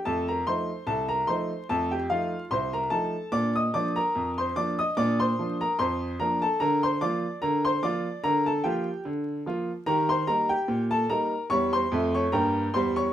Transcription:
0.05 0.40 F2 medium
0.05 0.29 A3 medium
0.05 0.26 A4 medium
0.05 0.27 A5 loud
0.28 0.46 A#4 medium
0.28 0.46 A#5 medium
0.47 0.69 F3 soft
0.47 0.69 A3 medium
0.47 0.70 D#4 medium
0.47 0.85 C5 medium
0.47 0.85 C6 loud
0.87 1.21 C2 medium
0.87 1.08 A4 medium
0.87 1.09 A5 loud
1.09 1.27 A#4 medium
1.09 1.27 A#5 loud
1.27 1.50 F3 soft
1.27 1.51 A3 medium
1.27 1.51 D#4 medium
1.27 1.66 C5 medium
1.27 1.66 C6 loud
1.69 2.04 F2 medium
1.69 1.93 A3 medium
1.69 1.90 A4 medium
1.69 1.91 A5 loud
1.91 2.09 G4 medium
1.91 2.10 G5 medium
2.10 2.32 F3 soft
2.10 2.33 A3 medium
2.10 2.33 D#4 medium
2.10 2.48 F4 medium
2.10 2.42 F5 loud
2.51 2.86 C2 medium
2.51 2.72 C5 medium
2.51 2.73 C6 loud
2.73 2.91 A#4 medium
2.73 2.92 A#5 medium
2.90 3.14 F3 medium
2.90 3.14 A3 medium
2.90 3.14 D#4 medium
2.90 3.30 A4 medium
2.90 3.30 A5 loud
3.32 3.67 A#2 medium
3.32 3.56 D4 medium
3.32 3.53 D5 medium
3.32 3.54 D6 loud
3.55 3.73 D#5 medium
3.55 3.74 D#6 loud
3.74 3.97 F3 medium
3.74 3.97 A#3 medium
3.74 3.97 D4 medium
3.74 3.95 D5 medium
3.74 3.96 D6 loud
3.96 4.35 A#4 medium
3.96 4.29 A#5 loud
4.15 4.50 F2 medium
4.38 4.56 C5 medium
4.38 4.56 C6 loud
4.56 4.79 F3 medium
4.56 4.79 A#3 medium
4.56 4.79 D4 medium
4.56 4.77 D5 medium
4.56 4.78 D6 loud
4.79 4.96 D#5 medium
4.79 4.97 D#6 loud
4.97 5.32 A#2 loud
4.97 5.21 D4 medium
4.97 5.18 D5 loud
4.97 5.19 D6 loud
5.19 5.58 C5 medium
5.19 5.58 C6 loud
5.39 5.61 F3 medium
5.39 5.61 A#3 soft
5.39 5.62 D4 medium
5.61 5.78 A#4 medium
5.61 5.79 A#5 loud
5.79 6.14 F2 medium
5.79 6.17 C5 medium
5.79 6.11 C6 loud
6.20 6.42 F3 medium
6.20 6.43 A#3 medium
6.20 6.43 D4 medium
6.20 6.41 A#4 medium
6.20 6.42 A#5 loud
6.42 6.60 A4 medium
6.42 6.60 A5 loud
6.60 6.95 D3 loud
6.60 6.82 A#4 loud
6.60 6.82 A#5 loud
6.83 7.01 C5 medium
6.83 7.01 C6 loud
7.01 7.24 F3 medium
7.01 7.24 A#3 medium
7.01 7.25 F4 medium
7.01 7.40 D5 medium
7.01 7.34 D6 loud
7.42 7.77 D3 loud
7.42 7.63 A#4 medium
7.42 7.64 A#5 loud
7.65 7.82 C5 medium
7.65 7.83 C6 loud
7.83 8.06 F3 medium
7.83 8.06 A#3 medium
7.83 8.06 F4 medium
7.83 8.22 D5 medium
7.83 8.22 D6 loud
8.24 8.59 D3 loud
8.24 8.45 A#4 medium
8.24 8.46 A#5 loud
8.46 8.64 A4 medium
8.46 8.65 A5 loud
8.64 8.87 F3 medium
8.64 8.87 A#3 medium
8.64 8.88 F4 medium
8.64 9.03 G4 medium
8.64 9.03 G5 loud
9.05 9.40 D3 medium
9.46 9.69 F3 medium
9.46 9.69 A#3 medium
9.46 9.70 F4 medium
9.86 10.22 D#3 loud
9.86 10.11 G4 medium
9.86 10.08 A#4 medium
9.86 10.09 A#5 loud
10.09 10.28 C5 medium
10.09 10.28 C6 loud
10.27 10.50 G3 medium
10.27 10.51 A#3 medium
10.27 10.51 D#4 medium
10.27 10.49 A#4 medium
10.27 10.50 A#5 loud
10.49 10.89 G4 medium
10.49 10.83 G5 loud
10.68 11.04 A#2 medium
10.91 11.09 A4 medium
10.91 11.10 A5 loud
11.10 11.33 G3 medium
11.10 11.33 A#3 medium
11.10 11.33 D#4 medium
11.10 11.49 A#4 medium
11.10 11.43 A#5 loud
11.50 11.84 E2 medium
11.50 11.85 G3 loud
11.50 11.72 C#5 loud
11.50 11.73 C#6 loud
11.73 12.12 C5 medium
11.73 12.12 C6 loud
11.92 12.25 F2 loud
11.92 12.26 A3 loud
12.15 12.33 C#5 medium
12.15 12.33 C#6 loud
12.32 12.66 G2 medium
12.32 12.67 A#3 medium
12.32 12.72 A#4 medium
12.32 12.72 G5 medium
12.32 12.72 A#5 loud
12.74 13.07 E2 loud
12.74 13.08 G3 loud
12.74 12.95 C5 medium
12.74 12.96 C6 loud
12.96 13.13 C#5 medium
12.96 13.13 C#6 loud

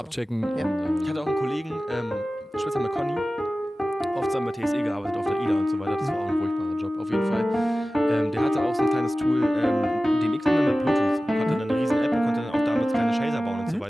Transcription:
0.43 0.63 C4 medium
0.64 0.84 D4 medium
0.85 1.11 D#4 medium
1.26 1.53 G4 medium
1.70 1.90 G#4 soft
1.90 2.10 A#4 medium
2.11 2.37 C5 medium
2.54 2.74 G#4 medium
2.75 2.95 G4 medium
2.96 3.16 F4 medium
3.16 3.36 A#4 medium
3.38 3.64 G#4 medium
3.80 4.00 G4 medium
4.00 4.20 F4 medium
4.22 4.48 G4 medium
4.63 4.89 D4 medium
5.05 5.25 F4 medium
5.26 5.46 G4 medium
5.46 5.72 D#4 medium
5.87 6.08 G4 medium
6.08 6.29 F4 medium
6.29 7.10 D#4 medium
7.12 7.33 G3 medium
7.12 7.93 A#4 medium
7.33 7.53 A3 medium
7.54 7.80 A#3 medium
7.95 8.21 D4 medium
7.95 8.21 A4 medium
8.37 8.57 D#4 medium
8.37 8.63 G4 medium
8.57 8.78 F4 medium
8.79 9.20 D#4 medium
8.79 9.05 G4 medium
9.21 9.41 D#4 medium
9.42 9.62 D4 medium
9.63 9.83 C4 medium
9.63 9.82 F4 medium
9.83 10.03 F4 medium
10.04 10.30 D#4 medium
10.46 10.66 D4 medium
10.46 10.71 F#4 medium
10.67 10.86 C4 medium
10.87 11.13 D4 medium
10.87 11.13 G4 medium
11.28 11.54 A3 medium
11.28 13.70 A4 medium
11.70 11.90 C4 medium
11.90 12.11 D4 medium
12.12 12.38 A#3 medium
12.54 12.73 D4 medium
12.75 12.95 C4 medium
12.94 13.70 A#3 medium

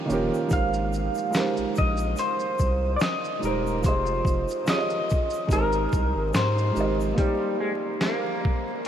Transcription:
0.00 0.06 D#3 medium
0.00 0.07 A#3 medium
0.00 0.09 C#4 medium
0.00 0.10 F4 medium
0.00 0.12 G4 medium
0.00 0.52 C5 medium
0.06 0.30 D#1 medium
0.06 0.44 D#3 medium
0.06 0.45 A#3 medium
0.06 0.46 C#4 medium
0.10 0.46 F4 medium
0.10 0.47 G4 medium
0.10 0.48 A#4 loud
0.10 shaker medium
0.10 shaker soft
0.34 shaker soft
0.47 1.22 G#3 medium
0.47 1.23 D#4 medium
0.47 shaker medium
0.51 1.09 G#1 medium
0.51 1.24 G4 medium
0.51 1.25 A#4 medium
0.51 1.26 C5 medium
0.51 1.78 F5 loud
0.51 kick loud
0.51 closed hi-hat medium
0.51 shaker medium
0.73 shaker soft
0.93 shaker soft
1.15 shaker soft
1.18 shaker soft
1.31 2.79 G#3 medium
1.31 2.80 D#4 medium
1.31 2.80 G4 medium
1.31 shaker medium
1.35 2.81 A#4 medium
1.35 2.82 C5 medium
1.35 snare loud
1.35 clap medium
1.35 closed hi-hat medium
1.35 shaker medium
1.57 1.65 A#1 soft
1.57 shaker soft
1.75 2.15 A#1 loud
1.75 2.19 D#5 medium
1.75 kick medium
1.75 shaker soft
1.97 shaker soft
1.99 shaker soft
2.16 closed hi-hat medium
2.16 shaker medium
2.19 2.91 C5 loud
2.19 shaker medium
2.39 shaker soft
2.58 2.97 C2 medium
2.58 kick medium
2.58 shaker medium
2.58 shaker soft
2.96 3.02 D5 medium
2.96 shaker medium
3.01 3.41 D#5 loud
3.01 snare loud
3.01 clap medium
3.01 closed hi-hat medium
3.01 shaker medium
3.24 shaker soft
3.39 3.86 D#1 loud
3.39 3.77 G#3 medium
3.39 3.78 D#4 medium
3.39 shaker soft
3.43 3.79 G4 medium
3.43 3.80 A#4 medium
3.43 3.83 A#4 medium
3.43 3.81 C5 medium
3.43 shaker soft
3.67 shaker medium
3.81 4.22 F1 loud
3.81 4.56 F3 medium
3.81 4.56 F4 medium
3.81 4.57 G4 medium
3.81 kick loud
3.81 shaker medium
3.85 4.58 G#4 medium
3.85 4.69 C5 medium
3.85 4.59 D#5 medium
3.85 closed hi-hat medium
3.85 shaker medium
4.06 shaker soft
4.25 4.46 F1 loud
4.25 kick loud
4.25 shaker soft
4.48 shaker soft
4.51 shaker soft
4.64 5.49 F3 medium
4.64 5.50 F4 medium
4.64 5.50 G4 medium
4.64 snare loud
4.64 shaker medium
4.68 5.52 G#4 medium
4.68 4.77 C#5 medium
4.68 5.48 D#5 loud
4.68 clap medium
4.68 closed hi-hat medium
4.68 shaker medium
4.78 5.56 D#5 medium
4.90 shaker soft
5.10 kick medium
5.10 shaker soft
5.30 shaker soft
5.33 shaker soft
5.47 5.87 G#1 loud
5.47 6.59 G#3 medium
5.47 6.60 D#4 medium
5.47 kick medium
5.47 shaker medium
5.51 6.61 G4 medium
5.51 6.35 A#4 medium
5.51 6.62 A#4 medium
5.51 6.63 C5 medium
5.51 closed hi-hat medium
5.51 shaker medium
5.72 shaker soft
5.92 6.14 C2 medium
5.92 kick medium
5.92 shaker soft
6.16 6.32 G#1 medium
6.34 6.71 G#2 medium
6.34 6.96 C5 medium
6.34 snare loud
6.34 clap medium
6.34 closed hi-hat medium
6.34 shaker medium
6.36 shaker medium
6.58 shaker soft
6.72 7.13 G#1 loud
6.72 7.11 G#3 medium
6.72 7.12 D#4 medium
6.72 7.13 G4 medium
6.72 shaker medium
6.72 shaker soft
6.78 7.14 A#4 medium
6.78 7.15 D#5 medium
7.00 shaker soft
7.14 8.62 A#3 medium
7.14 8.63 D#4 medium
7.14 8.64 G4 medium
7.14 kick loud
7.14 closed hi-hat medium
7.18 7.57 G3 medium
7.18 8.65 A#4 medium
7.18 8.66 C5 medium
7.61 7.72 G#3 medium
8.01 8.87 A#3 medium
8.01 snare loud
8.01 clap medium
8.01 closed hi-hat medium
8.45 kick medium

